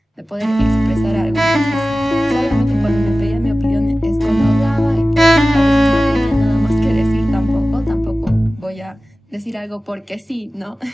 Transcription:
0.40 A3
0.59 A1 C#4
0.97 E4
1.16 E4
1.36 E4
1.54 C#4 D4
1.73 C#4
2.11 E4
2.31 B3 E4
2.51 A1 A3 C#4
2.71 G#3
2.89 E4
3.08 E4
3.45 C#4
3.64 C#4
4.03 E4
4.20 A3 E4
4.40 A1 C#4
4.78 E4
4.98 E4
5.18 E4
5.36 C#4 D4
5.55 C#4
5.93 E4
6.12 B3 E4
6.32 A1 A3 C#4
6.70 E4
6.90 E4
7.28 C#4
7.48 C#4
7.87 E4
8.07 E4
8.27 A1 A3

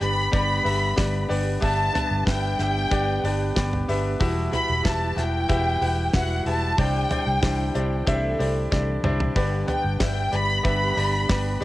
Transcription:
Already playing: G2 D3 G3 B3 G4
0.00 G1 G3 B3 D4 G4 B4 D5 B5, hi-hat pedal, open hi-hat
0.31 G1 G2 D3 G3 B3 D4 G4 B4 D5 B5, kick, hi-hat pedal, open hi-hat
0.63 G1 G3 B3 D4 G4 B4 E5, hi-hat pedal, open hi-hat
0.96 G1 G3 B3 D4 G4 B4 D5, kick, snare, hi-hat pedal, open hi-hat
1.29 G1 G3 B3 D4 G4 B4 D5, hi-hat pedal, open hi-hat
1.60 G1 G2 D3 G3 B3 D4 G4 B4 E5 A5, kick, hi-hat pedal, open hi-hat
1.93 G3 B3 D4 G4 B4 E5, floor tom, hi-hat pedal, open hi-hat
2.11 G1
2.26 G1 G3 B3 D4 G4 B4 E5 G5, kick, snare, hi-hat pedal, open hi-hat
2.58 G1 G3 B3 D4 G4 B4 E5, snare, hi-hat pedal, open hi-hat
2.91 G1 G2 D3 G3 B3 D4 G4 B4 D5, kick, hi-hat pedal, open hi-hat
3.23 G1 G3 B3 D4 G4 B4 D5 A5, hi-hat pedal, open hi-hat
3.55 G1 G3 B3 D4 G4 B4 D5 G5, kick, snare, hi-hat pedal, open hi-hat
3.73 floor tom
3.88 G1 G3 B3 D4 G4 B4 E5, hi-hat pedal, open hi-hat
4.19 E1 E2 B2 E3 G3 E4 F#4 G4 B4 E5, kick, hi-hat pedal, open hi-hat
4.51 E3 G3 E4 F#4 G4 B4 E5 B5, floor tom, hi-hat pedal, open hi-hat
4.69 E1
4.83 E1 E3 G3 E4 F#4 G4 B4 E5 A5, kick, snare, hi-hat pedal, open hi-hat
4.87 F#4
5.16 E1 E3 G3 E4 F#4 G4 B4 E5, snare, hi-hat pedal, open hi-hat
5.20 G5
5.48 E1 E2 B2 E3 G3 E4 F#4 G4 B4 E5, kick, hi-hat pedal, open hi-hat
5.80 E1 E3 G3 E4 F#4 G4 B4 F#5, hi-hat pedal, open hi-hat
6.13 E1 E3 G3 E4 F#4 G4 B4 E5 F#5, kick, snare, hi-hat pedal, open hi-hat
6.45 E1 E3 G3 E4 F#4 G4 B4 E5 A5, hi-hat pedal, open hi-hat
6.78 C2 G2 C3 D3 E3 G3 C4 D4 E4 G4 C5 D5 G5, kick, hi-hat pedal, open hi-hat
7.10 G3 D4 E4 G4 C5 D5, floor tom, hi-hat pedal, open hi-hat
7.27 C2
7.42 C2 E3 G3 D4 E4 G4 C5 D5, kick, snare, hi-hat pedal, open hi-hat
7.74 C2 G3 D4 E4 G4 C5 D5, hi-hat pedal, open hi-hat
8.06 C2 C3 E3 G3 A3 D4 E4 G4 A4 C5 E5, kick, hi-hat pedal, open hi-hat
8.39 C2 G3 D4 E4 G4 C5 D5, hi-hat pedal, open hi-hat
8.71 C2 E3 G3 D4 E4 G4 C5 D5, kick, snare
9.03 C2 G3 D4 E4 G4 C5 D5, mid tom
9.20 floor tom
9.35 G1 G2 D3 G3 B3 D4 G4 B4 D5, kick, hi-hat pedal, open hi-hat
9.67 G3 B3 D4 G4 B4 D5 G5, floor tom, hi-hat pedal, open hi-hat
9.84 G1
9.99 G1 G3 B3 D4 G4 B4 E5 G5, kick, snare, hi-hat pedal, open hi-hat
10.32 G1 G3 B3 D4 G4 B4 D5 B5, hi-hat pedal, open hi-hat
10.63 G1 G2 D3 G3 B3 D4 G4 B4 E5 B5, kick, hi-hat pedal, open hi-hat
10.96 G1 G3 B3 D4 G4 B4 D5, hi-hat pedal, open hi-hat
11.28 G1 G3 B3 D4 G4 B4 D5, kick, snare, hi-hat pedal, open hi-hat
11.60 G1 B3 D4 G4 B4

